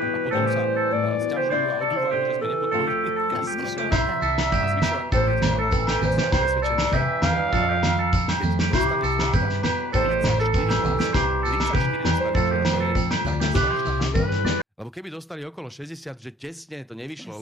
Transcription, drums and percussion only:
3.92 kick, snare, low agogo, shekere
4.22 shekere
4.38 snare, low agogo
4.52 kick, low conga, shekere
4.82 snare, high conga, low conga, low agogo, shekere
5.12 kick, shekere
5.42 snare, high conga, low conga, low agogo, shekere
5.72 kick, shekere
5.87 snare, low agogo
6.02 low conga, shekere
6.17 snare, high conga
6.32 kick, snare, low agogo, shekere
6.63 shekere
6.78 snare, low agogo
6.92 kick, low conga, shekere
7.22 snare, high conga, low conga, low agogo, shekere
7.53 kick, shekere
7.83 snare, high conga, low conga, low agogo, shekere
8.13 kick, shekere
8.28 snare, high conga, low agogo
8.42 low conga, shekere
8.59 snare, high conga
8.73 kick, snare, low agogo, shekere
9.04 shekere
9.19 snare, low agogo
9.33 kick, low conga, shekere
9.50 snare
9.63 snare, high conga, low conga, low agogo, shekere
9.94 kick, shekere
10.24 snare, high conga, low conga, low agogo, shekere
10.54 kick, shekere
10.70 snare, high conga, low agogo
10.85 low conga, shekere
11.00 snare, high conga
11.14 kick, snare, low agogo, shekere
11.45 shekere
11.60 snare, low agogo
11.74 kick, low conga, shekere
12.05 snare, high conga, low conga, low agogo, shekere
12.35 kick, shekere
12.65 snare, low conga, low agogo, shekere
12.95 kick, shekere
13.11 snare, high conga, low agogo
13.25 low conga, shekere
13.41 snare, high conga
13.55 kick, snare, crash, shekere
13.85 shekere
14.01 snare
14.15 kick, low conga, shekere
14.31 snare
14.45 snare, high conga, low conga, shekere

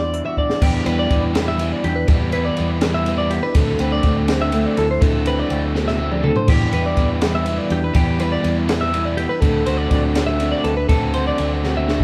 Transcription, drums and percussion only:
0.14 closed hi-hat
0.37 kick
0.50 snare
0.62 kick, crash
0.86 ride
1.10 kick, ride
1.35 snare, ride
1.59 ride
1.84 ride
2.08 kick, ride
2.32 ride
2.57 ride
2.81 snare, ride
3.06 ride
3.30 ride
3.55 kick, ride
3.79 ride
4.03 kick, ride
4.28 snare, ride
4.52 ride
4.77 ride
5.02 kick, ride
5.26 ride
5.50 ride
5.75 snare
5.88 snare
6.12 mid tom
6.24 mid tom
6.36 floor tom
6.48 kick, crash
6.73 ride
6.97 kick, ride
7.21 snare, ride
7.46 ride
7.70 ride
7.94 kick, ride
8.20 ride
8.44 ride
8.69 snare, ride
8.94 ride
9.18 ride
9.42 kick, ride
9.66 ride
9.91 kick, ride
10.15 snare, ride
10.40 ride
10.64 ride
10.89 kick, ride
11.14 ride
11.38 ride
11.64 snare
11.88 snare
12.00 kick

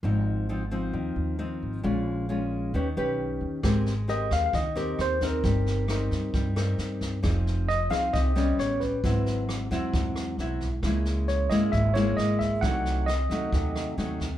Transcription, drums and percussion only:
3.63 kick, cross-stick, snare
3.86 snare
4.09 snare
4.31 kick, cross-stick, snare
4.53 kick, snare
4.76 snare
4.99 cross-stick, snare
5.21 kick, snare
5.44 kick, snare
5.66 snare
5.88 cross-stick, snare
6.11 kick, snare
6.34 kick, snare
6.56 cross-stick, snare
6.78 snare
7.01 kick, snare
7.23 kick, cross-stick, snare
7.47 snare
7.69 snare
7.91 kick, cross-stick, snare
8.14 kick, snare
8.36 snare
8.59 cross-stick, snare
8.81 kick, snare
9.04 kick, snare
9.26 snare
9.49 cross-stick, snare
9.71 kick, snare
9.93 kick, snare
10.16 cross-stick, snare
10.39 snare
10.61 kick, snare
10.83 kick, cross-stick, snare
11.05 snare
11.28 snare
11.50 kick, cross-stick, snare
11.73 kick, snare
11.96 snare
12.18 cross-stick, snare
12.40 kick, snare
12.63 kick, snare
12.86 snare
13.08 cross-stick, snare
13.30 kick, snare
13.53 kick, snare
13.76 cross-stick, snare
13.98 snare
14.20 kick, snare

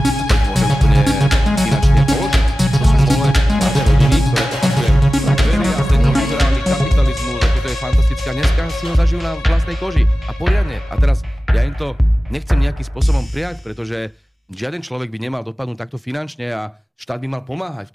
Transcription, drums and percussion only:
0.05 closed hi-hat, open hi-hat, tambourine
0.19 closed hi-hat, tambourine
0.30 kick, snare, clap, closed hi-hat, tambourine
0.44 closed hi-hat, tambourine
0.56 closed hi-hat, open hi-hat, mid tom, tambourine
0.70 snare, closed hi-hat, tambourine
0.81 kick, closed hi-hat, tambourine
0.95 closed hi-hat, tambourine
1.06 closed hi-hat, open hi-hat, tambourine
1.21 closed hi-hat, tambourine
1.32 kick, snare, clap, closed hi-hat, tambourine
1.46 closed hi-hat, tambourine
1.57 closed hi-hat, open hi-hat, tambourine
1.71 closed hi-hat, tambourine
1.82 kick, closed hi-hat, tambourine
1.97 closed hi-hat, tambourine
2.08 snare, closed hi-hat, open hi-hat, tambourine
2.22 snare, closed hi-hat, tambourine
2.33 kick, snare, clap, closed hi-hat, tambourine
2.48 closed hi-hat, tambourine
2.59 closed hi-hat, open hi-hat, mid tom, tambourine
2.73 closed hi-hat, tambourine
2.84 kick, closed hi-hat, tambourine
2.99 closed hi-hat, tambourine
3.10 closed hi-hat, open hi-hat, mid tom, tambourine
3.24 closed hi-hat, tambourine
3.35 kick, snare, clap, closed hi-hat, tambourine
3.50 closed hi-hat, tambourine
3.61 snare, closed hi-hat, open hi-hat, tambourine
3.75 snare, closed hi-hat, tambourine
3.86 kick, snare, closed hi-hat, tambourine
4.00 snare, closed hi-hat, mid tom, tambourine
4.12 kick, closed hi-hat, open hi-hat, tambourine
4.26 closed hi-hat, mid tom, tambourine
4.37 snare, clap, closed hi-hat, tambourine
4.51 snare, closed hi-hat, tambourine
4.62 snare, closed hi-hat, open hi-hat, mid tom, tambourine
4.69 snare, closed hi-hat
4.77 closed hi-hat, tambourine
4.82 snare, closed hi-hat
4.88 kick, closed hi-hat
5.02 closed hi-hat
5.13 closed hi-hat, open hi-hat
5.28 closed hi-hat
5.39 kick, snare, clap, closed hi-hat
5.53 closed hi-hat
5.64 closed hi-hat, open hi-hat
5.78 closed hi-hat
5.89 kick, closed hi-hat
6.04 closed hi-hat
6.15 open hi-hat
6.29 snare, closed hi-hat
6.40 kick, snare, clap, closed hi-hat
6.55 closed hi-hat
6.66 closed hi-hat, open hi-hat
6.80 closed hi-hat
6.91 kick, closed hi-hat
7.06 closed hi-hat
7.17 closed hi-hat, open hi-hat
7.31 closed hi-hat
7.42 kick, snare, clap, closed hi-hat
7.56 closed hi-hat
7.68 closed hi-hat, open hi-hat
7.82 closed hi-hat
7.93 kick, closed hi-hat
8.07 closed hi-hat
8.18 closed hi-hat, open hi-hat
8.33 closed hi-hat
8.44 kick, snare, clap, closed hi-hat
8.58 closed hi-hat
8.69 closed hi-hat, open hi-hat
8.83 snare, closed hi-hat
8.95 kick, closed hi-hat
9.09 closed hi-hat
9.20 open hi-hat
9.34 closed hi-hat
9.45 kick, clap, closed hi-hat
9.60 closed hi-hat
9.71 open hi-hat
9.85 closed hi-hat
9.96 kick, closed hi-hat
10.11 closed hi-hat
10.22 open hi-hat
10.36 closed hi-hat
10.47 kick, clap, closed hi-hat
10.61 closed hi-hat
10.73 open hi-hat
10.87 closed hi-hat
10.98 kick, closed hi-hat
11.12 closed hi-hat
11.24 open hi-hat
11.38 closed hi-hat
11.49 kick, clap, closed hi-hat
11.63 closed hi-hat
11.74 open hi-hat
11.88 closed hi-hat
12.00 kick, closed hi-hat
12.14 closed hi-hat
12.25 open hi-hat
12.39 closed hi-hat
12.50 kick, clap, closed hi-hat
12.65 closed hi-hat
12.76 open hi-hat
12.90 closed hi-hat
13.02 kick, crash

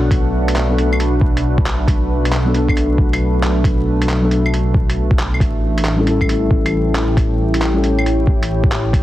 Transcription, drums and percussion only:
0.11 kick, closed hi-hat
0.48 closed hi-hat
0.56 clap, closed hi-hat
0.78 closed hi-hat
0.93 claves
1.00 closed hi-hat
1.21 kick
1.37 closed hi-hat
1.58 kick
1.66 clap, closed hi-hat
1.88 kick, closed hi-hat
2.25 closed hi-hat
2.32 clap, closed hi-hat
2.54 closed hi-hat
2.69 kick, claves
2.77 closed hi-hat
2.98 kick
3.13 closed hi-hat, claves
3.43 clap, closed hi-hat
3.64 kick, closed hi-hat
4.02 closed hi-hat
4.09 clap, closed hi-hat
4.31 closed hi-hat
4.46 claves
4.54 closed hi-hat
4.74 kick
4.90 closed hi-hat
5.11 kick
5.19 clap, closed hi-hat
5.34 claves
5.40 kick, closed hi-hat
5.78 closed hi-hat
5.85 clap, closed hi-hat
6.07 closed hi-hat
6.21 kick, claves
6.29 closed hi-hat
6.51 kick
6.66 closed hi-hat, claves
6.95 clap, closed hi-hat
7.17 kick, closed hi-hat
7.54 closed hi-hat
7.62 clap, closed hi-hat
7.84 closed hi-hat
7.99 claves
8.06 closed hi-hat
8.27 kick
8.43 closed hi-hat
8.64 kick
8.72 clap, closed hi-hat
8.93 kick, closed hi-hat

